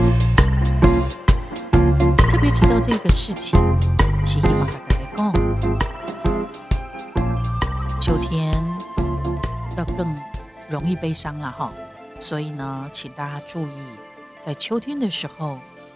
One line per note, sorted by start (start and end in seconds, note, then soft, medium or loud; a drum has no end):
0.00 0.35 A#1 loud
0.20 closed hi-hat medium
0.38 1.07 C2 medium
0.38 kick loud
0.38 cross-stick loud
0.38 closed hi-hat medium
0.65 closed hi-hat soft
0.82 0.97 F3 medium
0.82 0.98 A#3 medium
0.82 0.98 C#4 medium
0.82 0.98 F4 medium
0.82 kick medium
0.82 open hi-hat medium
1.10 closed hi-hat soft
1.28 kick loud
1.28 cross-stick medium
1.28 closed hi-hat medium
1.56 closed hi-hat soft
1.73 2.16 C#2 medium
1.73 1.88 F3 medium
1.73 1.89 A#3 medium
1.73 1.89 C#4 medium
1.73 1.89 F4 medium
1.73 kick medium
1.73 closed hi-hat medium
2.00 2.09 F3 soft
2.00 2.09 A#3 soft
2.00 2.08 C#4 medium
2.00 2.08 F4 medium
2.00 closed hi-hat soft
2.18 2.88 A#1 medium
2.18 kick loud
2.18 cross-stick loud
2.18 closed hi-hat medium
2.45 closed hi-hat soft
2.62 2.78 F3 medium
2.62 2.78 A#3 medium
2.62 2.79 C#4 medium
2.62 2.79 F4 medium
2.62 kick loud
2.62 closed hi-hat medium
2.91 cross-stick medium
2.91 closed hi-hat soft
3.09 kick loud
3.09 closed hi-hat medium
3.36 closed hi-hat soft
3.53 3.97 F1 loud
3.53 3.69 F3 medium
3.53 3.69 G#3 medium
3.53 3.69 C4 medium
3.53 3.70 F4 medium
3.53 kick medium
3.53 closed hi-hat medium
3.82 closed hi-hat medium
3.99 4.69 G1 medium
3.99 kick loud
3.99 cross-stick loud
3.99 closed hi-hat medium
4.27 closed hi-hat soft
4.43 4.59 F3 medium
4.43 4.60 G#3 medium
4.43 4.59 C4 medium
4.43 4.60 F4 medium
4.43 kick medium
4.43 open hi-hat medium
4.72 closed hi-hat soft
4.90 kick loud
4.90 cross-stick medium
4.90 closed hi-hat medium
5.17 closed hi-hat soft
5.34 5.78 G#1 medium
5.34 5.50 F3 medium
5.34 5.50 G#3 medium
5.34 5.50 C4 medium
5.34 5.50 F4 medium
5.34 kick medium
5.34 closed hi-hat medium
5.62 5.72 F3 soft
5.62 5.71 G#3 soft
5.62 5.71 C4 soft
5.62 5.71 F4 soft
5.62 closed hi-hat soft
5.80 kick medium
5.80 cross-stick loud
5.80 closed hi-hat medium
6.08 muted clean electric guitar stroke soft
6.08 closed hi-hat soft
6.24 6.40 F3 medium
6.24 6.41 G#3 medium
6.24 6.41 C4 medium
6.24 6.41 F4 medium
6.24 kick medium
6.24 closed hi-hat medium
6.54 closed hi-hat soft
6.71 kick loud
6.71 closed hi-hat loud
6.99 closed hi-hat soft
7.16 7.60 A#1 medium
7.16 7.31 F3 medium
7.16 7.31 A#3 medium
7.16 7.32 C#4 medium
7.16 7.32 F4 medium
7.16 kick medium
7.16 closed hi-hat medium
7.44 closed hi-hat soft
7.61 8.31 C2 loud
7.61 kick medium
7.61 cross-stick loud
7.61 closed hi-hat medium
7.89 closed hi-hat soft
8.07 8.22 F3 medium
8.07 8.22 A#3 medium
8.07 8.23 C#4 medium
8.07 8.23 F4 medium
8.07 kick medium
8.07 open hi-hat medium
8.34 closed hi-hat soft
8.53 kick loud
8.53 closed hi-hat medium
8.80 closed hi-hat soft
8.97 9.41 C#2 medium
8.97 9.12 F3 medium
8.97 9.13 A#3 medium
8.97 9.13 C#4 medium
8.97 9.13 F4 medium
8.97 kick medium
8.97 closed hi-hat medium
9.24 9.33 F3 soft
9.24 9.33 A#3 soft
9.24 9.33 C#4 soft
9.24 9.33 F4 medium
9.24 closed hi-hat medium
9.43 10.12 A#1 medium
9.43 kick loud
9.43 cross-stick medium
9.43 closed hi-hat medium
9.71 muted clean electric guitar stroke soft
9.71 closed hi-hat soft
9.87 10.03 F3 medium
9.87 10.03 A#3 medium
9.87 10.03 C#4 medium
9.87 10.04 F4 medium
9.87 kick loud
9.87 closed hi-hat medium
10.17 closed hi-hat soft
10.34 kick loud
10.34 closed hi-hat medium
10.61 closed hi-hat soft
10.79 11.22 F1 loud
10.79 10.94 F3 medium
10.79 10.94 G#3 medium
10.79 10.95 C4 medium
10.79 10.95 F4 medium
10.79 kick medium
10.79 closed hi-hat medium
11.07 closed hi-hat soft
11.24 11.94 G1 medium
11.24 kick medium
11.24 cross-stick medium
11.24 closed hi-hat medium
11.52 closed hi-hat soft
11.69 11.84 F3 medium
11.69 11.85 G#3 medium
11.69 11.85 C4 medium
11.69 11.85 F4 medium
11.69 kick medium
11.69 open hi-hat medium
11.97 closed hi-hat soft
12.16 kick loud
12.16 cross-stick medium
12.16 closed hi-hat medium
12.43 closed hi-hat soft
12.59 13.04 G#1 medium
12.59 12.75 F3 medium
12.59 12.75 G#3 medium
12.59 12.76 C4 medium
12.59 12.76 F4 medium
12.59 kick medium
12.59 open hi-hat soft
12.88 12.97 F3 soft
12.88 12.97 G#3 soft
12.88 12.97 C4 soft
12.88 12.96 F4 medium
12.88 closed hi-hat soft
13.06 kick loud
13.06 cross-stick loud
13.06 closed hi-hat medium
13.34 muted clean electric guitar stroke soft
13.34 closed hi-hat soft
13.52 13.67 F3 medium
13.52 13.67 G#3 medium
13.52 13.67 C4 medium
13.52 13.68 F4 medium
13.52 kick loud
13.52 closed hi-hat medium
13.80 closed hi-hat soft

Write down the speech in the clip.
特别提到这个事情，是希望跟大家讲，秋天要更容易悲伤了哈。所以呢，请大家注意，在秋天的时候。